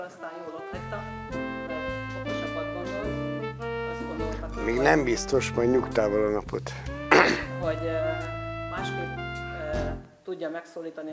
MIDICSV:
0, 0, Header, 1, 6, 480
1, 0, Start_track
1, 0, Key_signature, -1, "major"
1, 0, Tempo, 573066
1, 632, Time_signature, 4, 2, 24, 8
1, 8973, End_track
2, 0, Start_track
2, 0, Title_t, "Trumpet"
2, 0, Program_c, 0, 56
2, 157, Note_on_c, 0, 64, 75
2, 477, Note_on_c, 0, 67, 76
2, 489, Note_off_c, 0, 64, 0
2, 622, Note_on_c, 0, 69, 83
2, 635, Note_off_c, 0, 67, 0
2, 1092, Note_off_c, 0, 69, 0
2, 1098, Note_on_c, 0, 72, 86
2, 1401, Note_off_c, 0, 72, 0
2, 1414, Note_on_c, 0, 72, 91
2, 1869, Note_off_c, 0, 72, 0
2, 1886, Note_on_c, 0, 74, 99
2, 2382, Note_on_c, 0, 72, 85
2, 2395, Note_off_c, 0, 74, 0
2, 2541, Note_on_c, 0, 74, 90
2, 2554, Note_off_c, 0, 72, 0
2, 2858, Note_off_c, 0, 74, 0
2, 2863, Note_on_c, 0, 69, 79
2, 2938, Note_off_c, 0, 69, 0
2, 3024, Note_on_c, 0, 70, 88
2, 3476, Note_off_c, 0, 70, 0
2, 3509, Note_on_c, 0, 69, 75
2, 3643, Note_off_c, 0, 69, 0
2, 3827, Note_on_c, 0, 70, 83
2, 3986, Note_on_c, 0, 64, 74
2, 3999, Note_off_c, 0, 70, 0
2, 4309, Note_off_c, 0, 64, 0
2, 4317, Note_on_c, 0, 67, 76
2, 4466, Note_on_c, 0, 69, 86
2, 4478, Note_off_c, 0, 67, 0
2, 4956, Note_on_c, 0, 72, 74
2, 4969, Note_off_c, 0, 69, 0
2, 5275, Note_off_c, 0, 72, 0
2, 5760, Note_on_c, 0, 74, 89
2, 6236, Note_on_c, 0, 72, 75
2, 6249, Note_off_c, 0, 74, 0
2, 6394, Note_on_c, 0, 76, 83
2, 6407, Note_off_c, 0, 72, 0
2, 6728, Note_on_c, 0, 77, 84
2, 6741, Note_off_c, 0, 76, 0
2, 6884, Note_on_c, 0, 76, 86
2, 6897, Note_off_c, 0, 77, 0
2, 7359, Note_off_c, 0, 76, 0
2, 7374, Note_on_c, 0, 79, 87
2, 7661, Note_off_c, 0, 79, 0
2, 7681, Note_on_c, 0, 77, 85
2, 8123, Note_off_c, 0, 77, 0
2, 8156, Note_on_c, 0, 77, 70
2, 8304, Note_off_c, 0, 77, 0
2, 8973, End_track
3, 0, Start_track
3, 0, Title_t, "Grand piano"
3, 0, Program_c, 1, 0
3, 1111, Note_on_c, 1, 57, 58
3, 1117, Note_on_c, 1, 60, 54
3, 1124, Note_on_c, 1, 64, 51
3, 1129, Note_on_c, 1, 67, 64
3, 1399, Note_off_c, 1, 57, 0
3, 1401, Note_off_c, 1, 60, 0
3, 1405, Note_off_c, 1, 64, 0
3, 1407, Note_off_c, 1, 67, 0
3, 1904, Note_on_c, 1, 57, 63
3, 1913, Note_on_c, 1, 60, 57
3, 1917, Note_on_c, 1, 64, 55
3, 1923, Note_on_c, 1, 69, 62
3, 2053, Note_off_c, 1, 57, 0
3, 2057, Note_off_c, 1, 60, 0
3, 2059, Note_off_c, 1, 64, 0
3, 2062, Note_off_c, 1, 69, 0
3, 2551, Note_on_c, 1, 58, 64
3, 2558, Note_on_c, 1, 62, 58
3, 2560, Note_on_c, 1, 64, 56
3, 2569, Note_on_c, 1, 69, 70
3, 2839, Note_off_c, 1, 58, 0
3, 2843, Note_off_c, 1, 62, 0
3, 2844, Note_off_c, 1, 64, 0
3, 2848, Note_off_c, 1, 69, 0
3, 3346, Note_on_c, 1, 58, 55
3, 3351, Note_on_c, 1, 62, 47
3, 3360, Note_on_c, 1, 64, 51
3, 3364, Note_on_c, 1, 70, 59
3, 3959, Note_off_c, 1, 58, 0
3, 3961, Note_off_c, 1, 62, 0
3, 3966, Note_off_c, 1, 64, 0
3, 3968, Note_off_c, 1, 70, 0
3, 4787, Note_on_c, 1, 57, 61
3, 4792, Note_on_c, 1, 60, 54
3, 4800, Note_on_c, 1, 64, 58
3, 4804, Note_on_c, 1, 67, 69
3, 4935, Note_off_c, 1, 57, 0
3, 4938, Note_off_c, 1, 60, 0
3, 4942, Note_off_c, 1, 64, 0
3, 4944, Note_off_c, 1, 67, 0
3, 7353, Note_on_c, 1, 57, 54
3, 7361, Note_on_c, 1, 60, 48
3, 7368, Note_on_c, 1, 65, 48
3, 7373, Note_on_c, 1, 67, 59
3, 8088, Note_off_c, 1, 57, 0
3, 8092, Note_off_c, 1, 60, 0
3, 8095, Note_off_c, 1, 65, 0
3, 8098, Note_off_c, 1, 67, 0
3, 8156, Note_on_c, 1, 57, 60
3, 8158, Note_on_c, 1, 60, 55
3, 8162, Note_on_c, 1, 64, 56
3, 8165, Note_on_c, 1, 67, 68
3, 8299, Note_off_c, 1, 57, 0
3, 8300, Note_off_c, 1, 60, 0
3, 8302, Note_off_c, 1, 64, 0
3, 8303, Note_off_c, 1, 67, 0
3, 8973, End_track
4, 0, Start_track
4, 0, Title_t, "Tenor saxophone"
4, 0, Program_c, 2, 66
4, 609, Note_on_c, 2, 57, 72
4, 1074, Note_off_c, 2, 57, 0
4, 1079, Note_on_c, 2, 60, 67
4, 1391, Note_off_c, 2, 60, 0
4, 1412, Note_on_c, 2, 60, 77
4, 1868, Note_off_c, 2, 60, 0
4, 1885, Note_on_c, 2, 62, 81
4, 2358, Note_on_c, 2, 60, 75
4, 2371, Note_off_c, 2, 62, 0
4, 2513, Note_on_c, 2, 62, 82
4, 2526, Note_off_c, 2, 60, 0
4, 2835, Note_off_c, 2, 62, 0
4, 2840, Note_on_c, 2, 57, 66
4, 2919, Note_off_c, 2, 57, 0
4, 3012, Note_on_c, 2, 58, 74
4, 3470, Note_off_c, 2, 58, 0
4, 3500, Note_on_c, 2, 57, 68
4, 3634, Note_off_c, 2, 57, 0
4, 3811, Note_on_c, 2, 58, 71
4, 3979, Note_on_c, 2, 52, 62
4, 3991, Note_off_c, 2, 58, 0
4, 4299, Note_off_c, 2, 52, 0
4, 4304, Note_on_c, 2, 55, 68
4, 4462, Note_on_c, 2, 57, 72
4, 4474, Note_off_c, 2, 55, 0
4, 4940, Note_on_c, 2, 60, 66
4, 4953, Note_off_c, 2, 57, 0
4, 5267, Note_off_c, 2, 60, 0
4, 5757, Note_on_c, 2, 62, 72
4, 6248, Note_on_c, 2, 60, 68
4, 6261, Note_off_c, 2, 62, 0
4, 6400, Note_on_c, 2, 64, 76
4, 6412, Note_off_c, 2, 60, 0
4, 6727, Note_on_c, 2, 65, 74
4, 6740, Note_off_c, 2, 64, 0
4, 6897, Note_on_c, 2, 64, 70
4, 6909, Note_off_c, 2, 65, 0
4, 7341, Note_off_c, 2, 64, 0
4, 7346, Note_on_c, 2, 67, 81
4, 7646, Note_off_c, 2, 67, 0
4, 7677, Note_on_c, 2, 65, 69
4, 8121, Note_off_c, 2, 65, 0
4, 8150, Note_on_c, 2, 53, 67
4, 8301, Note_off_c, 2, 53, 0
4, 8973, End_track
5, 0, Start_track
5, 0, Title_t, "Upright bass"
5, 0, Program_c, 3, 32
5, 615, Note_on_c, 3, 29, 72
5, 1070, Note_off_c, 3, 29, 0
5, 1090, Note_on_c, 3, 28, 71
5, 1548, Note_off_c, 3, 28, 0
5, 1576, Note_on_c, 3, 33, 73
5, 2511, Note_off_c, 3, 33, 0
5, 2539, Note_on_c, 3, 36, 75
5, 3473, Note_off_c, 3, 36, 0
5, 3503, Note_on_c, 3, 31, 70
5, 4436, Note_off_c, 3, 31, 0
5, 4464, Note_on_c, 3, 29, 79
5, 5396, Note_off_c, 3, 29, 0
5, 5416, Note_on_c, 3, 36, 75
5, 6191, Note_off_c, 3, 36, 0
5, 6215, Note_on_c, 3, 48, 62
5, 6374, Note_off_c, 3, 48, 0
5, 6380, Note_on_c, 3, 33, 78
5, 7314, Note_off_c, 3, 33, 0
5, 7343, Note_on_c, 3, 36, 76
5, 8113, Note_off_c, 3, 36, 0
5, 8150, Note_on_c, 3, 29, 76
5, 8301, Note_off_c, 3, 29, 0
5, 8973, End_track
6, 0, Start_track
6, 0, Title_t, "Drums"
6, 626, Note_on_c, 9, 46, 39
6, 710, Note_off_c, 9, 46, 0
6, 1107, Note_on_c, 9, 42, 47
6, 1190, Note_off_c, 9, 42, 0
6, 1587, Note_on_c, 9, 46, 37
6, 1671, Note_off_c, 9, 46, 0
6, 1747, Note_on_c, 9, 38, 24
6, 1831, Note_off_c, 9, 38, 0
6, 1907, Note_on_c, 9, 38, 38
6, 1991, Note_off_c, 9, 38, 0
6, 2066, Note_on_c, 9, 42, 45
6, 2149, Note_off_c, 9, 42, 0
6, 2386, Note_on_c, 9, 46, 32
6, 2388, Note_on_c, 9, 38, 46
6, 2470, Note_off_c, 9, 46, 0
6, 2472, Note_off_c, 9, 38, 0
6, 2546, Note_on_c, 9, 46, 38
6, 2629, Note_off_c, 9, 46, 0
6, 3030, Note_on_c, 9, 42, 46
6, 3114, Note_off_c, 9, 42, 0
6, 3348, Note_on_c, 9, 46, 34
6, 3432, Note_off_c, 9, 46, 0
6, 3512, Note_on_c, 9, 46, 39
6, 3596, Note_off_c, 9, 46, 0
6, 3994, Note_on_c, 9, 42, 47
6, 4078, Note_off_c, 9, 42, 0
6, 4477, Note_on_c, 9, 46, 41
6, 4560, Note_off_c, 9, 46, 0
6, 4954, Note_on_c, 9, 42, 48
6, 5037, Note_off_c, 9, 42, 0
6, 5431, Note_on_c, 9, 46, 38
6, 5514, Note_off_c, 9, 46, 0
6, 5746, Note_on_c, 9, 51, 65
6, 5747, Note_on_c, 9, 36, 70
6, 5830, Note_off_c, 9, 51, 0
6, 5831, Note_off_c, 9, 36, 0
6, 6225, Note_on_c, 9, 46, 34
6, 6309, Note_off_c, 9, 46, 0
6, 6389, Note_on_c, 9, 46, 43
6, 6472, Note_off_c, 9, 46, 0
6, 6872, Note_on_c, 9, 42, 46
6, 6956, Note_off_c, 9, 42, 0
6, 7348, Note_on_c, 9, 46, 40
6, 7432, Note_off_c, 9, 46, 0
6, 7833, Note_on_c, 9, 42, 50
6, 7916, Note_off_c, 9, 42, 0
6, 8151, Note_on_c, 9, 38, 68
6, 8151, Note_on_c, 9, 49, 70
6, 8152, Note_on_c, 9, 36, 83
6, 8235, Note_off_c, 9, 36, 0
6, 8235, Note_off_c, 9, 38, 0
6, 8235, Note_off_c, 9, 49, 0
6, 8973, End_track
0, 0, End_of_file